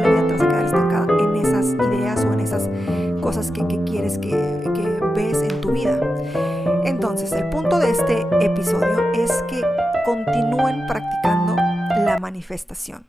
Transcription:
<<
  \new Staff \with { instrumentName = "Grand piano" } { \time 6/8 \key a \minor \tempo 4. = 60 << { a'8 f'8 g'8 gis'8 a'8 b'8 | a'4. r4. | \key d \minor a'8 f'16 a'16 g'8 a'8 bes'16 d''16 c''8 | cis''8 d''4 e''8 d''16 bes'16 cis''8 |
d''8 a'16 c''16 bes'8 c''8 d''16 f''16 e''8 | f''8 g''4 a''8 g''8 f''16 e''16 | } \\ { c'4. d'4. | c'2. | f'2. | e'2. |
f'2. | d'2. | } >> }
  \new Staff \with { instrumentName = "Grand piano" } { \clef bass \time 6/8 \key a \minor e8 d8 f8 e8 c8 b,8 | a,8 g,8 f,8 e,8 f,8 g,8 | \key d \minor d8 f8 e8 d8 c8 d8 | e8 f8 g8 e8 f8 e8 |
f2. | d4. f4. | }
>>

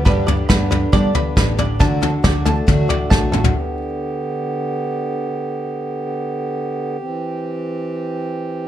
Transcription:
<<
  \new Staff \with { instrumentName = "Five-string banjo" } { \time 4/4 \key g \major \tempo 4 = 138 b'8 d''8 b''8 b'8 d''8 b''8 b'8 d''8 | a''8 a'8 d''8 a''4 d''8 a''8 a'8 | r1 | r1 |
r1 | }
  \new Staff \with { instrumentName = "Steel-string acoustic guitar" } { \time 4/4 \key g \major << { <d b d' g'>8 d'8 b4 d'4 g'8 d'8 | r8 fis'8 d'4 fis'4 fis'8 fis'8 | r1 | r1 |
r1 | } \\ { g,4. d4 g,4. | d4. a4 a,4. | r1 | r1 |
r1 | } >> }
  \new Staff \with { instrumentName = "Harmonium" } { \time 4/4 \key g \major r1 | r1 | g'1~ | g'1~ |
g'1 | }
  \new Staff \with { instrumentName = "Harmonium" } { \clef bass \time 4/4 \key g \major r1 | r1 | <d b>1~ | <d b>1 |
<e c'>1 | }
  \new Staff \with { instrumentName = "Twelve-string acoustic guitar" } { \time 4/4 \key g \major <g, d g b d' g'>8 <g b d' g'>8 <g b d' g'>8 <g b d' g'>8 <g, d g b d' g'>8 <g b d' g'>8 <g b d' g'>8 <g b d' g'>8 | <d fis a d' fis'>8 <a d' fis'>8 <fis a d' fis'>8 <a d' fis'>8 <d fis a d' fis'>8 <a d' fis'>8 <fis a d' fis'>8 <a d' fis'>8 | r1 | r1 |
r1 | }
  \new Staff \with { instrumentName = "Fingered electric bass" } { \clef bass \time 4/4 \key g \major g,4 g,4 g8 r8 a,,4 | d,4 d,4 d8 r8 b,,8 a,,8 | r1 | r1 |
r1 | }
  \new DrumStaff \with { instrumentName = "Drums" } \drummode { \time 4/4 <bd tomfh>8 tomfh8 <bd sn tomfh>8 tomfh8 <bd tomfh>8 tomfh8 <bd sn tomfh>8 tomfh8 | <bd tomfh>8 tomfh8 <bd sn tomfh>8 tomfh8 <bd tomfh>8 tomfh8 <bd sn>8 toml16 tomfh16 | r4 r4 r4 r4 | r4 r4 r4 r4 |
r4 r4 r4 r4 | }
>>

